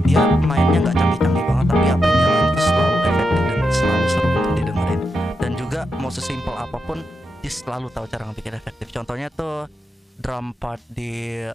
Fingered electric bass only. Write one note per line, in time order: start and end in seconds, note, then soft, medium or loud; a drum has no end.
0.05 0.16 F2 medium
0.31 0.42 D#2 medium
0.57 0.81 F2 loud
0.84 muted fingered electric bass stroke soft
0.94 1.08 F2 medium
1.21 1.34 F2 medium
1.48 1.72 C2 medium
1.75 2.11 F2 medium
2.13 2.25 F2 medium
2.41 2.52 D#2 medium
2.66 2.90 F2 loud
2.92 muted fingered electric bass stroke soft
3.04 3.17 F2 medium
3.31 3.43 F2 medium
3.56 3.81 C2 medium
3.83 4.19 F2 medium
4.22 4.34 F2 medium
4.49 4.60 D#2 medium
4.75 4.99 F2 loud
5.02 muted fingered electric bass stroke soft
5.15 5.27 F2 medium
5.41 5.53 F2 medium
5.66 5.90 C2 medium
5.93 6.29 F2 medium
6.33 6.44 F2 medium
6.58 6.70 D#2 medium
6.83 7.08 F2 loud
7.22 7.35 F2 medium
7.48 7.61 F2 medium
7.74 7.98 C2 medium
8.00 8.37 F2 medium
8.40 8.52 F2 medium
8.66 8.78 D#2 medium
8.92 9.16 F2 loud
9.18 muted fingered electric bass stroke soft
9.30 9.43 F2 medium
9.57 9.70 F2 medium
9.83 10.07 C2 medium